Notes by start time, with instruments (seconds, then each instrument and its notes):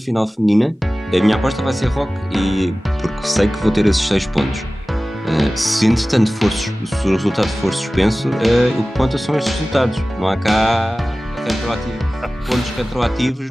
0.82 analog synth bass F#1, electric grand piano A3 C#4 F#4 C#5, kick
1.07 analog synth bass F#2
1.20 electric grand piano A3 C#4 F#4 C#5
1.33 analog synth bass F#1, kick, snare
1.58 analog synth bass F#2, electric grand piano A3 C#4 F#4 B4
1.84 analog synth bass F#1, kick
1.96 electric grand piano A3 C#4 F#4 C#5
2.09 analog synth bass F#2
2.22 analog synth bass F#2
2.34 analog synth bass F#1, electric grand piano A3 C#4 F#4 C#5, kick, snare
2.60 analog synth bass F#2
2.85 analog synth bass D2, electric grand piano D3 A3 D4 F#4 D5, kick
3.11 analog synth bass D1
3.23 electric grand piano D3 A3 D4 F#4 D5
3.36 analog synth bass D2, kick, snare
3.62 analog synth bass D1, electric grand piano D3 A3 D4 F#4 B4
3.87 analog synth bass D2, kick
4.00 electric grand piano D3 A3 D4 F#4 D5
4.12 analog synth bass D1
4.25 analog synth bass D1
4.38 analog synth bass D2, electric grand piano D3 A3 D4 F#4 D5, kick, snare
4.63 analog synth bass D1
4.89 analog synth bass A1, electric grand piano A2 A3 C#4 E4 B4, kick
5.14 analog synth bass A2
5.27 electric grand piano A2 A3 C#4 E4 B4
5.40 analog synth bass A1, kick, snare
5.65 analog synth bass A2, electric grand piano A2 A3 C#4 E4 A4
5.90 analog synth bass A1, kick
6.03 electric grand piano A2 A3 C#4 E4 B4
6.16 analog synth bass A2
6.29 analog synth bass A2
6.41 analog synth bass A1, electric grand piano A2 A3 C#4 E4 B4, kick, snare
6.67 analog synth bass A2
6.92 analog synth bass C#2, electric grand piano C#3 G#3 C#4 E4 C#5, kick
7.18 analog synth bass C#3
7.30 electric grand piano C#3 G#3 C#4 E4 C#5
7.43 analog synth bass C#2, kick, snare
7.68 electric grand piano C#3 G#3 C#4 E4 B4, analog synth bass C#3
7.94 analog synth bass C#2, kick
8.07 electric grand piano C#3 G#3 C#4 E4 C#5
8.19 analog synth bass C#3
8.32 analog synth bass C#3, electric grand piano C#3 G#3 C#4 E4 C#5
8.45 analog synth bass C#2, kick, snare
8.70 analog synth bass C#3, electric grand piano G#3 C#4 E4 E5
8.96 analog synth bass F#1, electric grand piano A3 C#4 F#4 C#5, kick
9.21 analog synth bass F#2
9.34 electric grand piano A3 C#4 F#4 C#5
9.46 analog synth bass F#1, kick, snare
9.72 analog synth bass F#2, electric grand piano A3 C#4 F#4 B4
9.97 analog synth bass F#1, kick
10.10 electric grand piano A3 C#4 F#4 C#5
10.23 analog synth bass F#2
10.35 analog synth bass F#2
10.48 analog synth bass F#1, electric grand piano A3 C#4 F#4 C#5, kick, snare
10.73 analog synth bass F#2
10.99 analog synth bass D2, electric grand piano D3 A3 D4 F#4 D5, kick
11.24 analog synth bass D1
11.37 electric grand piano D3 A3 D4 F#4 D5
11.50 analog synth bass D2, kick, snare
11.75 analog synth bass D1, electric grand piano D3 A3 D4 F#4 B4
12.01 analog synth bass D2, kick
12.13 electric grand piano D3 A3 D4 F#4 D5
12.26 analog synth bass D1
12.39 analog synth bass D1
12.51 analog synth bass D2, electric grand piano D3 A3 D4 F#4 D5, kick, snare
12.77 analog synth bass D1
13.02 analog synth bass A1, electric grand piano A2 A3 C#4 E4 B4, kick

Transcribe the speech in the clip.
final feminina, a minha aposta vai ser rock, e porque sei que vou ter esses seis pontos. Eh, se entretanto for, se o resultado for suspenso, eh, o que conta são estes resultados. Não há cá retroativo, pontos retroativos